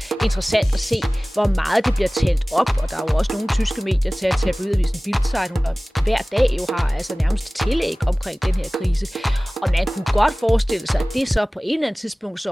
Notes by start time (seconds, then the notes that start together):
0.01 open hi-hat
0.11 closed hi-hat, high bongo
0.21 kick, clap, closed hi-hat
0.32 closed hi-hat
0.42 open hi-hat
0.52 closed hi-hat, high bongo
0.62 kick, closed hi-hat, crash
0.73 closed hi-hat, high bongo
0.83 open hi-hat
0.93 closed hi-hat
1.04 kick, clap, closed hi-hat, high bongo
1.14 closed hi-hat
1.24 open hi-hat
1.34 closed hi-hat
1.45 kick, closed hi-hat, high bongo
1.55 closed hi-hat
1.65 open hi-hat
1.75 closed hi-hat
1.86 kick, clap, closed hi-hat, high bongo
1.96 closed hi-hat
2.06 open hi-hat
2.17 closed hi-hat, high bongo
2.27 kick, closed hi-hat
2.37 closed hi-hat
2.47 open hi-hat
2.58 closed hi-hat, high bongo
2.68 kick, clap, closed hi-hat
2.78 closed hi-hat
2.89 open hi-hat
2.99 closed hi-hat, high bongo
3.09 kick, clap, closed hi-hat
3.19 closed hi-hat
3.30 open hi-hat, high bongo
3.40 closed hi-hat
3.50 kick, clap, closed hi-hat
3.60 closed hi-hat
3.71 open hi-hat, high bongo
3.81 closed hi-hat
3.91 kick, closed hi-hat
4.02 closed hi-hat
4.12 open hi-hat, high bongo
4.22 closed hi-hat
4.32 kick, clap, closed hi-hat
4.43 closed hi-hat, high bongo
4.53 open hi-hat
4.63 closed hi-hat
4.73 kick, closed hi-hat
4.84 closed hi-hat, high bongo
4.94 open hi-hat
5.04 closed hi-hat
5.15 kick, clap, closed hi-hat
5.25 closed hi-hat, high bongo
5.35 open hi-hat
5.45 closed hi-hat
5.56 kick, closed hi-hat, high bongo
5.66 closed hi-hat
5.76 open hi-hat
5.86 closed hi-hat
5.97 kick, clap, closed hi-hat, high bongo
6.07 closed hi-hat
6.17 open hi-hat
6.28 closed hi-hat
6.38 kick, clap, closed hi-hat, high bongo
6.48 closed hi-hat
6.58 open hi-hat
6.69 closed hi-hat, high bongo
6.79 kick, clap, closed hi-hat
6.89 closed hi-hat
6.99 open hi-hat
7.10 closed hi-hat, high bongo
7.20 kick, closed hi-hat
7.30 closed hi-hat, high bongo
7.41 open hi-hat
7.51 closed hi-hat
7.61 kick, clap, closed hi-hat, high bongo
7.71 closed hi-hat
7.82 open hi-hat
7.92 closed hi-hat
8.02 kick, closed hi-hat, high bongo
8.12 closed hi-hat
8.23 open hi-hat
8.33 closed hi-hat
8.43 kick, clap, closed hi-hat, high bongo
8.54 closed hi-hat
8.64 open hi-hat
8.74 closed hi-hat, high bongo
8.84 kick, closed hi-hat
8.95 closed hi-hat
9.05 open hi-hat
9.15 closed hi-hat, high bongo
9.25 kick, clap, closed hi-hat
9.36 closed hi-hat
9.46 open hi-hat
9.56 closed hi-hat, high bongo
9.67 kick, clap, closed hi-hat
9.77 closed hi-hat
9.87 open hi-hat, high bongo
9.97 closed hi-hat
10.08 kick, clap, closed hi-hat
10.18 closed hi-hat
10.28 open hi-hat, high bongo
10.39 closed hi-hat
10.49 kick, closed hi-hat
10.59 closed hi-hat
10.69 open hi-hat, high bongo
10.80 closed hi-hat
10.90 kick, clap, closed hi-hat
11.00 closed hi-hat, high bongo
11.10 open hi-hat
11.21 closed hi-hat
11.31 kick, closed hi-hat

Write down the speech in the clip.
interessant at se, hvor meget det bliver talt op, og der er jo også nogle tyske medier til at tabloidavisen Bildzeitung, der hver dag jo har altså nærmest tillæg omkring den her krise. Og man kunne godt forestille sig, at det så på en eller anden tidspunkt så